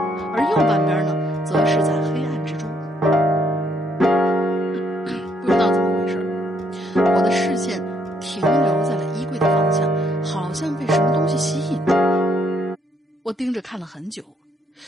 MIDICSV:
0, 0, Header, 1, 2, 480
1, 0, Start_track
1, 0, Key_signature, -3, "major"
1, 0, Tempo, 983607
1, 278, Time_signature, 4, 2, 24, 8
1, 6228, End_track
2, 0, Start_track
2, 0, Title_t, "Felt piano"
2, 0, Program_c, 0, 0
2, 0, Control_c, 0, 64, 127
2, 0, Note_on_c, 0, 54, 78
2, 0, Note_on_c, 0, 61, 71
2, 0, Note_on_c, 0, 68, 73
2, 0, Note_on_c, 0, 70, 71
2, 0, Note_on_c, 0, 75, 89
2, 0, Note_on_c, 0, 78, 56
2, 0, Note_on_c, 0, 80, 63
2, 0, Note_on_c, 0, 84, 64
2, 0, Note_on_c, 0, 85, 71
2, 70, Note_off_c, 0, 54, 0
2, 72, Note_off_c, 0, 61, 0
2, 74, Note_off_c, 0, 68, 0
2, 77, Note_off_c, 0, 70, 0
2, 79, Note_off_c, 0, 75, 0
2, 168, Note_off_c, 0, 85, 0
2, 169, Note_off_c, 0, 80, 0
2, 182, Note_on_c, 0, 82, 66
2, 185, Note_on_c, 0, 77, 57
2, 273, Note_on_c, 0, 51, 89
2, 278, Note_on_c, 0, 63, 77
2, 282, Note_on_c, 0, 67, 77
2, 285, Note_off_c, 0, 77, 0
2, 285, Control_c, 0, 64, 0
2, 286, Note_off_c, 0, 78, 0
2, 287, Note_on_c, 0, 74, 81
2, 289, Note_off_c, 0, 84, 0
2, 292, Note_on_c, 0, 77, 98
2, 370, Control_c, 0, 64, 127
2, 408, Note_off_c, 0, 82, 0
2, 631, Note_off_c, 0, 51, 0
2, 634, Note_off_c, 0, 63, 0
2, 636, Note_off_c, 0, 67, 0
2, 638, Note_off_c, 0, 74, 0
2, 641, Note_off_c, 0, 77, 0
2, 754, Note_on_c, 0, 51, 87
2, 758, Note_on_c, 0, 63, 82
2, 763, Note_on_c, 0, 67, 81
2, 767, Note_on_c, 0, 74, 79
2, 772, Note_on_c, 0, 77, 98
2, 1270, Note_off_c, 0, 51, 0
2, 1272, Note_off_c, 0, 63, 0
2, 1275, Note_off_c, 0, 67, 0
2, 1277, Note_off_c, 0, 74, 0
2, 1279, Note_off_c, 0, 77, 0
2, 1474, Note_on_c, 0, 51, 78
2, 1478, Note_on_c, 0, 63, 75
2, 1483, Note_on_c, 0, 67, 73
2, 1487, Note_on_c, 0, 74, 73
2, 1492, Note_on_c, 0, 76, 69
2, 1522, Note_off_c, 0, 76, 0
2, 1525, Note_on_c, 0, 77, 87
2, 1953, Note_on_c, 0, 54, 92
2, 1956, Note_off_c, 0, 51, 0
2, 1958, Note_off_c, 0, 63, 0
2, 1958, Note_on_c, 0, 61, 87
2, 1960, Note_off_c, 0, 67, 0
2, 1962, Note_on_c, 0, 68, 85
2, 1963, Note_off_c, 0, 74, 0
2, 1964, Control_c, 0, 64, 0
2, 1965, Note_off_c, 0, 77, 0
2, 1967, Note_on_c, 0, 70, 89
2, 1972, Note_on_c, 0, 77, 105
2, 2061, Control_c, 0, 64, 127
2, 2547, Note_off_c, 0, 54, 0
2, 2549, Note_off_c, 0, 61, 0
2, 2551, Note_off_c, 0, 68, 0
2, 2554, Note_off_c, 0, 70, 0
2, 2556, Note_off_c, 0, 77, 0
2, 2672, Note_on_c, 0, 54, 91
2, 2678, Note_on_c, 0, 61, 80
2, 2682, Note_on_c, 0, 68, 78
2, 2687, Note_on_c, 0, 70, 81
2, 2692, Note_on_c, 0, 77, 99
2, 3189, Note_off_c, 0, 54, 0
2, 3192, Note_off_c, 0, 61, 0
2, 3194, Note_off_c, 0, 68, 0
2, 3197, Note_off_c, 0, 70, 0
2, 3199, Note_off_c, 0, 77, 0
2, 3393, Note_on_c, 0, 54, 80
2, 3398, Note_on_c, 0, 61, 76
2, 3403, Note_on_c, 0, 68, 77
2, 3407, Note_on_c, 0, 70, 76
2, 3412, Note_on_c, 0, 76, 68
2, 3442, Note_off_c, 0, 76, 0
2, 3444, Note_on_c, 0, 77, 90
2, 3910, Note_off_c, 0, 54, 0
2, 3912, Note_off_c, 0, 61, 0
2, 3914, Note_off_c, 0, 68, 0
2, 3917, Note_off_c, 0, 70, 0
2, 3935, Note_off_c, 0, 77, 0
2, 4113, Note_on_c, 0, 51, 86
2, 4118, Note_on_c, 0, 63, 82
2, 4123, Note_on_c, 0, 67, 79
2, 4125, Control_c, 0, 64, 0
2, 4127, Note_on_c, 0, 74, 81
2, 4132, Note_on_c, 0, 77, 102
2, 4217, Control_c, 0, 64, 127
2, 4471, Note_off_c, 0, 51, 0
2, 4473, Note_off_c, 0, 63, 0
2, 4476, Note_off_c, 0, 67, 0
2, 4478, Note_off_c, 0, 74, 0
2, 4480, Note_off_c, 0, 77, 0
2, 4593, Note_on_c, 0, 51, 94
2, 4598, Note_on_c, 0, 63, 81
2, 4603, Note_on_c, 0, 67, 86
2, 4607, Note_on_c, 0, 74, 83
2, 4612, Note_on_c, 0, 77, 99
2, 5110, Note_off_c, 0, 51, 0
2, 5112, Note_off_c, 0, 63, 0
2, 5115, Note_off_c, 0, 67, 0
2, 5117, Note_off_c, 0, 74, 0
2, 5119, Note_off_c, 0, 77, 0
2, 5313, Note_on_c, 0, 51, 80
2, 5318, Note_on_c, 0, 63, 72
2, 5322, Note_on_c, 0, 67, 72
2, 5327, Note_on_c, 0, 74, 76
2, 5332, Note_on_c, 0, 77, 88
2, 5793, Note_on_c, 0, 54, 96
2, 5795, Note_off_c, 0, 51, 0
2, 5798, Note_off_c, 0, 63, 0
2, 5798, Note_on_c, 0, 61, 85
2, 5800, Note_off_c, 0, 67, 0
2, 5802, Note_off_c, 0, 74, 0
2, 5803, Control_c, 0, 64, 0
2, 5803, Note_on_c, 0, 68, 87
2, 5805, Note_off_c, 0, 77, 0
2, 5807, Note_on_c, 0, 70, 87
2, 5812, Note_on_c, 0, 77, 106
2, 5902, Control_c, 0, 64, 127
2, 6228, Note_off_c, 0, 54, 0
2, 6228, Note_off_c, 0, 61, 0
2, 6228, Note_off_c, 0, 68, 0
2, 6228, Note_off_c, 0, 70, 0
2, 6228, Note_off_c, 0, 77, 0
2, 6228, End_track
0, 0, End_of_file